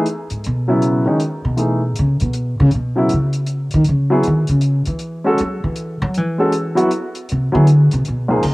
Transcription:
0.06 closed hi-hat
0.30 G#2, closed hi-hat
0.44 B2, closed hi-hat
0.68 C#3 F#3 B3 E4
0.82 closed hi-hat
1.05 D#3 G#3 C#4 D#4
1.20 closed hi-hat
1.45 B2
1.57 E3 A3 D#4 G#4, closed hi-hat
1.96 C#3, closed hi-hat
2.20 B2, closed hi-hat
2.33 closed hi-hat
2.60 C#3
2.71 B2, closed hi-hat
2.95 C#3 F#3 B3 E4
3.09 closed hi-hat
3.13 C#3
3.33 closed hi-hat
3.46 closed hi-hat
3.71 D#3, closed hi-hat
3.84 closed hi-hat
3.89 C#3
4.10 F#3 B3 E4 G#4
4.23 closed hi-hat
4.27 D#3
4.47 C#3, closed hi-hat
4.61 closed hi-hat
4.86 E3, closed hi-hat
4.99 closed hi-hat
5.24 G#3 C#4 F#4 A4
5.38 F#3, closed hi-hat
5.64 E3
5.76 closed hi-hat
6.02 F#3
6.14 E3, closed hi-hat
6.38 G#3 C#4 F#4 A4
6.52 closed hi-hat
6.75 F#3 B3 E4 F#4, closed hi-hat
6.91 closed hi-hat
7.15 closed hi-hat
7.29 C3, closed hi-hat
7.52 D3 F#3 B3 E4 G#4
7.67 closed hi-hat
7.91 C3, closed hi-hat
8.05 B2, closed hi-hat
8.28 C#2 F3 A#3 D#4 G#4
8.43 C#3, ride

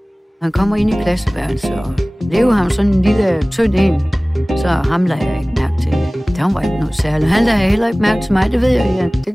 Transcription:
0.55 F3, kick, closed hi-hat
0.78 F1 F2 C3, closed hi-hat
0.91 G#1 D#3 F3 G#3 C4 F4, closed hi-hat
1.13 closed hi-hat
1.27 G#1, kick, cross-stick, closed hi-hat
1.49 F2 C3, closed hi-hat, cowbell
1.63 G1 F3 G#3 C4 F4, closed hi-hat
1.84 F2 C3, muted clean electric guitar stroke, closed hi-hat
1.98 kick, closed hi-hat, cowbell
2.21 F2 C3 F3, closed hi-hat
2.34 F1 D#3 F3 G#3 C4 F4, closed hi-hat
2.57 F2 C3
2.70 C2, kick, cross-stick, closed hi-hat, cowbell
2.92 F2 C3, closed hi-hat
3.06 A#2 F3 G#3 C4 F4, open hi-hat
3.27 F2 C3, closed hi-hat, cowbell
3.41 C3, kick, closed hi-hat
3.64 C2 C3, closed hi-hat
3.77 D#2 A#2 D#3 G3 C4 D#4 G4, closed hi-hat
3.99 closed hi-hat
4.12 D#2, kick, cross-stick, closed hi-hat
4.35 C3, closed hi-hat, cowbell
4.49 C2 D#3 G3 C4 D#4 G4, closed hi-hat
4.70 C3, muted clean electric guitar stroke, closed hi-hat
4.84 kick, closed hi-hat, cowbell
5.07 C3 D#3, closed hi-hat
5.20 A#1 C3 D#3 G3 C4 D#4 G4, closed hi-hat
5.42 C3, closed hi-hat
5.56 D#2, kick, cross-stick, closed hi-hat, cowbell
5.78 A#2 C3, closed hi-hat
5.92 C3 D#3 G3 C4 D#4 G4, open hi-hat
6.14 C3, cowbell
6.27 F3, kick, closed hi-hat
6.50 F1 F2 C3, closed hi-hat
6.63 G#1 D#3 F3 G#3 C4 F4 G#4, closed hi-hat
6.85 closed hi-hat
6.99 G#1, kick, cross-stick, closed hi-hat
7.21 F2 C3, closed hi-hat, cowbell
7.35 G1 F3 G#3 C4 F4 G#4, closed hi-hat
7.56 F2 C3, muted clean electric guitar stroke, closed hi-hat
7.70 kick, closed hi-hat, cowbell
7.92 F2 C3 F3, closed hi-hat
8.06 F1 D#3 F3 G#3 C4 F4 G#4, closed hi-hat
8.29 F2 C3
8.42 C2, kick, cross-stick, closed hi-hat, cowbell
8.63 F2 C3, closed hi-hat
8.78 A#2 F3 G#3 C4 F4 G#4, open hi-hat
8.99 F2 C3, closed hi-hat, cowbell
9.13 C3, kick, closed hi-hat

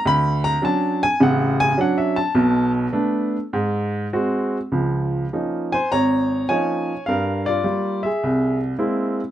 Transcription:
0.06 D2 B5
0.44 A#5
0.62 F#3 C#4 D4 A5
1.03 G#5
1.20 A1 C#3 F#5
1.60 G#5
1.78 F#3 C#4 D4 F#5
1.98 E5
2.16 A5
2.35 B1 B2
2.93 A3 B3 D4
3.53 G#2
4.13 G#3 C4 F#4
4.72 C#2 F3
5.33 F3 A#3 C#4 D#4
5.72 C5 G#5
5.92 G#1 C#5 A#5
6.49 F3 A#3 C#4 D#4 C#5 G#5
7.06 G2 A#4 F5
7.46 F4 D5
7.64 G3 A#3 F4
8.03 G#4 E5
8.23 C2
8.78 G#3 A#3 C4 E4

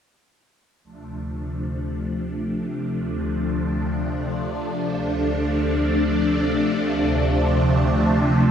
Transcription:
0.84 D2 C3 F3 A3 D4
2.83 D2
4.81 D2
6.80 D2

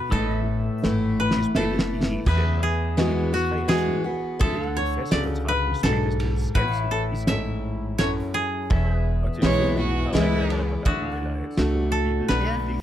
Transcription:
Already playing: A4 B4 D#5
0.11 A1 A2 A4 B4 D#5, kick, ride
0.34 E5
0.82 G#1 E3 A3 B3 E4 A4 B4, snare
1.20 B4 B5
1.31 snare
1.55 F#1 E3 A3 B3 E4 A4 B4 E5, snare
1.79 snare
2.03 snare
2.26 E2 G#4 B4 E5, kick, crash
2.63 G#4
2.97 E3 G#3 B3 E4 F#4 G#4, snare, ride
3.33 B3 F#4
3.68 E3 G#3 B3 E4 F#4 G#4, snare, ride
4.04 B3 F#4
4.39 D2 D3 G#4 A4 E5, kick, ride
4.61 A4
4.68 F#5
4.77 C#5
5.11 C#2 C#3 F#4 A4 D5, snare, ride
5.48 B4
5.83 B1 G#2 D4 F#4 A4, snare, ride
6.20 ride
6.55 A1 A2 E4 B4 C#5 F#5, kick, ride
6.83 E5
6.91 A4
7.26 G#2 C#4 E4 A4 E5, snare, ride
7.98 F#2 C#4 E4 A4 C#5, snare, ride
8.34 G#4
8.70 E1 E2 A4 C#5 E5, kick, ride
8.91 G#4
8.97 B4
9.42 B1 E3 G#3 B3 E4 G#4 C#5, snare, ride
9.77 B3 E4 F#4
10.13 C#2 E3 G#3 B3 E4 G#4, snare, ride
10.50 ride
10.85 D2 D3 F#4 G#4 D5 E5, kick, ride
11.06 A4
11.13 F#5
11.57 C#2 A3 D4 F#4 A4, snare, ride
11.92 A4
12.28 B1 D3 A3 D4 F#4 A4 B4, snare, ride

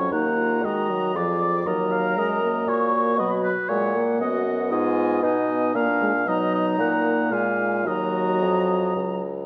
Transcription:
Already playing: F2 F#3 C#4 C#5 C#6
0.11 D#2 A#3 D#4 F#5 A#5
0.38 F4
0.63 D#3 G#3 F#4 D#5 A#5
0.90 F#3
1.14 F2 F3 G#4 D5 D6
1.41 D5
1.65 D#2 F#3 A#4 D#5 A#5
1.92 F5
2.17 F#2 G#3 D#5
2.43 A#3
2.67 A#2 F#4 C#5 C#6
3.17 B2 F#3 D#5 B5
3.44 B4
3.69 A#2 G#3 C#5 F#5
3.95 A#3
4.20 F#2 B3 F#4 D#5
4.47 B3
4.71 G#2 F4 D#5 G#5
5.23 B2 D#4 D#5 G#5
5.75 A#2 A#3 D4 F5 A#5
6.01 G#3
6.26 B2 F#3 D#4 D#5 A#5
6.55 D#5
6.78 A#2 A#3 F#5
7.31 A#2 G#3 F4 F5 G#5
7.85 D#2 F#3 F#4 D#5 A#5
8.41 F2
8.96 C#2

